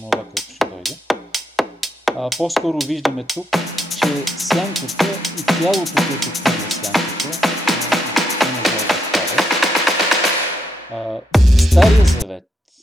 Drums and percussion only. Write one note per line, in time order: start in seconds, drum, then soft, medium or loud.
0.12 kick loud
0.37 open hi-hat loud
0.61 kick loud
0.86 open hi-hat loud
1.10 kick loud
1.34 open hi-hat loud
1.59 kick loud
1.83 open hi-hat loud
2.08 kick loud
2.32 open hi-hat loud
2.56 kick loud
2.81 open hi-hat loud
3.05 kick loud
3.30 open hi-hat loud
3.54 kick loud
3.54 snare soft
3.54 shaker soft
3.67 shaker soft
3.78 open hi-hat loud
3.91 shaker medium
4.03 kick loud
4.03 snare soft
4.03 shaker medium
4.15 shaker soft
4.27 open hi-hat loud
4.40 shaker medium
4.52 kick loud
4.52 snare medium
4.52 shaker medium
4.64 shaker soft
4.76 open hi-hat loud
4.89 shaker medium
5.00 kick loud
5.00 snare soft
5.00 shaker soft
5.13 shaker soft
5.25 open hi-hat loud
5.37 shaker medium
5.49 kick loud
5.49 snare medium
5.49 shaker medium
5.62 shaker soft
5.74 open hi-hat loud
5.86 shaker medium
5.98 kick loud
5.98 snare medium
5.98 shaker medium
6.10 shaker soft
6.22 open hi-hat loud
6.35 shaker medium
6.47 kick loud
6.47 snare medium
6.47 shaker medium
6.59 shaker soft
6.71 open hi-hat loud
6.84 shaker medium
6.95 kick loud
6.95 snare medium
6.95 shaker medium
7.08 shaker soft
7.20 open hi-hat loud
7.32 shaker medium
7.44 kick loud
7.44 snare medium
7.44 shaker medium
7.57 shaker soft
7.69 snare medium
7.69 open hi-hat loud
7.81 shaker medium
7.93 kick loud
7.93 snare medium
7.93 shaker medium
8.06 shaker soft
8.17 snare medium
8.17 open hi-hat loud
8.30 shaker medium
8.42 kick loud
8.42 snare medium
8.42 shaker medium
8.54 shaker soft
8.66 snare medium
8.66 open hi-hat loud
8.79 shaker medium
8.90 kick loud
8.90 snare medium
8.90 shaker medium
9.03 shaker soft
9.15 snare medium
9.15 open hi-hat loud
9.27 shaker medium
9.39 kick loud
9.39 snare medium
9.39 shaker medium
9.52 snare medium
9.52 shaker soft
9.64 snare loud
9.64 open hi-hat loud
9.76 kick medium
9.76 snare medium
9.76 shaker medium
9.88 kick loud
9.88 snare loud
9.88 shaker medium
10.01 snare medium
10.01 shaker soft
10.12 snare loud
10.12 open hi-hat loud
10.25 snare medium
10.25 shaker medium
11.34 kick loud
11.34 crash loud
11.34 shaker medium
11.47 shaker soft
11.59 open hi-hat loud
11.71 shaker medium
11.83 kick loud
11.83 snare loud
11.83 shaker medium
11.96 shaker soft
12.08 open hi-hat loud